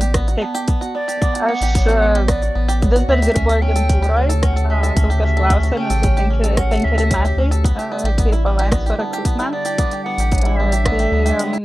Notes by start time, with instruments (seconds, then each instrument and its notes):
Already playing: analog synth bass A1, ambient pad B3, celesta D5
0.01 five-string banjo G4, closed hi-hat, shaker
0.14 five-string banjo B3, kick, cross-stick, closed hi-hat, shaker
0.28 five-string banjo F#4, closed hi-hat, shaker
0.41 five-string banjo B3, celesta A5
0.55 five-string banjo G4, shaker
0.68 five-string banjo B3, kick, closed hi-hat, shaker
0.81 five-string banjo F#4, shaker
0.95 five-string banjo B3, flute D5
1.08 five-string banjo G4, closed hi-hat, shaker
1.22 five-string banjo B3, celesta D6, kick, shaker
1.35 five-string banjo F#4, closed hi-hat, shaker
1.46 five-string banjo B3, flute F#5
1.61 analog synth bass A1, five-string banjo G4, closed hi-hat, shaker
1.75 five-string banjo B3, celesta C#5, kick, closed hi-hat, shaker
1.89 five-string banjo F#4, shaker
2.00 five-string banjo B3, flute F#5
2.15 five-string banjo G4, closed hi-hat
2.26 five-string banjo B3, flute D5, celesta D5, kick, cross-stick, closed hi-hat, shaker
2.42 five-string banjo F#4, shaker
2.55 analog synth bass A1, five-string banjo B3
2.68 five-string banjo G4, shaker
2.82 five-string banjo B3, celesta C#5, kick, shaker
2.96 five-string banjo F#4, closed hi-hat, shaker
3.08 analog synth bass D2, five-string banjo B3, flute E5
3.22 five-string banjo G4, closed hi-hat, shaker
3.24 closed hi-hat
3.27 closed hi-hat
3.28 closed hi-hat
3.31 closed hi-hat
3.34 ambient pad C#3 G4, five-string banjo C#4, closed hi-hat
3.36 analog synth bass D2, ambient pad A3, kick, closed hi-hat, shaker
3.49 five-string banjo A4, closed hi-hat, shaker
3.62 five-string banjo C#4, celesta C#5, flute G5
3.76 five-string banjo A4, closed hi-hat, shaker
3.89 five-string banjo C#4, kick, closed hi-hat, shaker
4.02 five-string banjo G4, shaker
4.16 five-string banjo C#4, celesta C#5
4.29 five-string banjo A4, closed hi-hat, shaker
4.42 five-string banjo C#4, flute F#5, kick, cross-stick, closed hi-hat, shaker
4.56 five-string banjo A4, closed hi-hat, shaker
4.70 five-string banjo C#4, flute E5, celesta A5
4.83 five-string banjo A4, shaker
4.96 analog synth bass D2, five-string banjo C#4, kick, closed hi-hat, shaker
5.10 five-string banjo G4, shaker
5.23 five-string banjo C#4, flute E5
5.37 five-string banjo A4, closed hi-hat
5.50 five-string banjo C#4, celesta C#6, kick, closed hi-hat, shaker
5.63 five-string banjo A4, closed hi-hat, shaker
5.77 five-string banjo C#4, flute G5
5.90 analog synth bass A1, five-string banjo A4, closed hi-hat, shaker
6.03 five-string banjo C#4, celesta C#5, kick, closed hi-hat, shaker
6.17 five-string banjo G4, shaker
6.30 five-string banjo C#4
6.44 five-string banjo A4, closed hi-hat, shaker
6.57 five-string banjo C#4, celesta C#5, flute F#5, kick, cross-stick, closed hi-hat, shaker
6.71 five-string banjo A4, closed hi-hat, shaker
6.73 closed hi-hat
6.75 closed hi-hat
6.77 closed hi-hat
6.80 closed hi-hat
6.82 analog synth bass D2, five-string banjo C#4, flute E5, closed hi-hat
6.98 five-string banjo A4, shaker
7.11 five-string banjo C#4, celesta C#5, kick, closed hi-hat, shaker
7.25 five-string banjo G4, shaker
7.37 analog synth bass D2, five-string banjo C#4
7.51 five-string banjo A4, closed hi-hat, shaker
7.64 ambient pad D3 G3 E4, five-string banjo B3, kick, closed hi-hat, shaker
7.79 five-string banjo G4, closed hi-hat, shaker
7.92 five-string banjo B3, celesta D5
7.99 shaker
8.04 analog synth bass A1, five-string banjo G4, closed hi-hat
8.18 five-string banjo B3, kick, closed hi-hat, shaker
8.32 five-string banjo E4, shaker
8.46 five-string banjo B3, celesta D5
8.59 five-string banjo G4, closed hi-hat
8.72 five-string banjo B3, kick, cross-stick, closed hi-hat, shaker
8.86 five-string banjo G4, shaker
8.99 five-string banjo B3, celesta A5
9.13 five-string banjo G4, shaker
9.25 five-string banjo B3, kick, closed hi-hat, shaker
9.39 five-string banjo E4, shaker
9.51 five-string banjo B3, flute D5
9.65 five-string banjo G4, closed hi-hat, shaker
9.78 five-string banjo B3, ambient pad D4, celesta D6, kick, closed hi-hat, shaker
9.91 five-string banjo G4, closed hi-hat, shaker
10.04 five-string banjo B3, flute F#5
10.18 analog synth bass A1, five-string banjo G4, closed hi-hat, shaker
10.31 five-string banjo B3, celesta C#5, kick, closed hi-hat, shaker
10.35 closed hi-hat
10.38 closed hi-hat
10.41 closed hi-hat
10.45 five-string banjo E4, closed hi-hat
10.56 five-string banjo B3, flute E5
10.72 five-string banjo G4, closed hi-hat, shaker
10.85 five-string banjo B3, celesta D5, kick, cross-stick, closed hi-hat
10.99 five-string banjo G4, closed hi-hat, shaker
11.12 analog synth bass D2, five-string banjo B3
11.26 five-string banjo G4, closed hi-hat, shaker
11.38 five-string banjo B3, celesta G5, closed hi-hat, shaker
11.53 five-string banjo E4, shaker